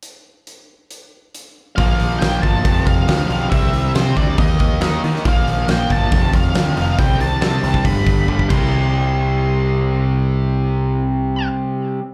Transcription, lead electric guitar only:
\new Staff \with { instrumentName = "Lead electric guitar" } { \time 4/4 \key bes \lydian \tempo 4 = 138 r1 | f''4 g''8 a''4 f''4 f''8 | e''4 c''8 d''8 ees''4. r8 | f''4 g''8 a''4 f''4 f''8 |
g''8 a''8 a''4 b''4. c'''8~ | c'''1~ | c'''1 | }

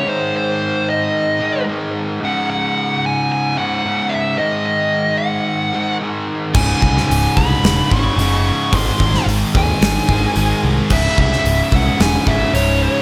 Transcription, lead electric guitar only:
\new Staff \with { instrumentName = "Lead electric guitar" } { \time 4/4 \key cis \minor \tempo 4 = 110 bis'8 bis'4 dis''4. r4 | fis''8 fis''4 gis''8 gis''8 fis''4 e''8 | dis''8 dis''4 fis''4. r4 | gis''8 gis''8 gis''8 b''4 cis'''4 cis'''8 |
bis''4 r8 gis''2 r8 | e''8 e''4 fis''8 gis''8 e''8 cis''8 cis''8 | }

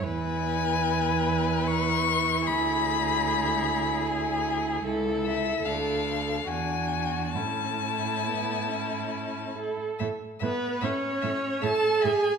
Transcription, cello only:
\new Staff \with { instrumentName = "Cello" } { \clef bass \time 3/4 \key a \major \tempo 4 = 74 e,2. | d,2. | cis,4 d,4 e,4 | a,2~ a,8. r16 |
a,8 a,8 a,8 a,8 a,8 a,8 | }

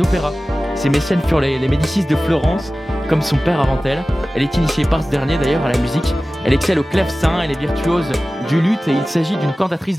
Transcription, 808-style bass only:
\new Staff \with { instrumentName = "808-style bass" } { \clef bass \time 4/4 \key d \minor \tempo 4 = 100 g,,8. g,,8. r8 d,8. e,8. d,8 | a,,8. a,,8. r8 f,,8. f,,8. e,,8 | g,,8. g,,8. r8 d,8. e,8. d,8 | a,,8. a,,8. r2 r8 | }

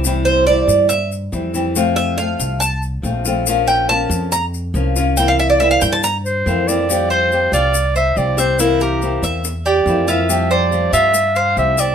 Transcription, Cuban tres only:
\new Staff \with { instrumentName = "Cuban tres" } { \time 4/4 \key f \major \tempo 4 = 140 r8 c''8 d''4 e''8 r4. | r8 e''8 f''4 a''8 r4. | r8 g''8 a''4 bes''8 r4. | g''16 f''16 e''16 d''16 e''16 f''16 g''16 a''16 bes''8 r4. |
r8 c''4 f'4 c''4 e''8 | e'8 bes'4 e''4 g'4 f'8~ | f'8 c''4 f'4 c''4 e''8 | }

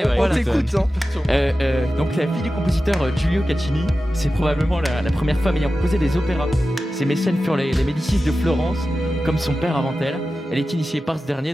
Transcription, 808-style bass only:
\new Staff \with { instrumentName = "808-style bass" } { \clef bass \time 4/4 \key cis \minor \tempo 4 = 125 cis,4. cis,4 cis,8 cis,4~ | cis,16 e8~ e32 cis,8~ cis,32 cis,4 cis,4. | a,,4. cis,4 a,,8 a,,4 | b,,4. b,8 r2 |
cis,16 r8 cis,2.~ cis,16 | r1 | }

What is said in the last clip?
Ouais, ouais, On t'écoute, hein. Euh, euh, donc la fille du compositeur Giulio Caccini, c'est probablement la, la première femme ayant composé des opéras. Ses mécènes furent les, Médicis de Florence, comme son père avant elle. Elle est initiée par ce dernier